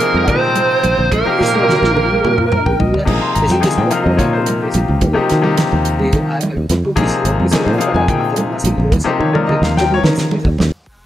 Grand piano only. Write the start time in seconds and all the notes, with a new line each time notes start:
0.00 C3 F3 A#3 D#4 G#4
0.27 C3 F3 A#3 D#4 G#4
1.25 C3 F3 A#3 D#4 G4
1.53 C3 F3 A#3 D#4 G4
2.52 A#5
2.66 G5
2.79 D#5
3.05 C3 F3 A#3 D#4 G#4
3.22 C6
3.35 A#5
3.51 G5
3.60 C3 F3 A#3 D#4 G#4 G#5
3.78 G5
3.90 C3 F3 A#3 D#4 A#4 F5
4.03 D#5
4.17 C3 F3 A#3 D#4 F4 C#5
4.33 C5
4.47 A#4
4.62 G4
5.13 C3 F3 A#3 D#4 G4
5.42 C3 F3 A#3 D#4 G4
6.96 C3 F3 A#3 D#4 G#4
7.51 C3 F3 A#3 D#4 G#4 G#5
7.66 C5
7.78 C3 F3 A#3 D#4 G#4 F5
7.94 G#5
8.08 C3 F3 A#3 D#4 G#4 G5
9.04 C3 F3 A#3 D#4 G4 C5
9.20 C#5
9.33 C3 F3 A#3 D#4 A#4 D5
9.47 D#5
9.63 F5
9.77 G5
9.94 C#5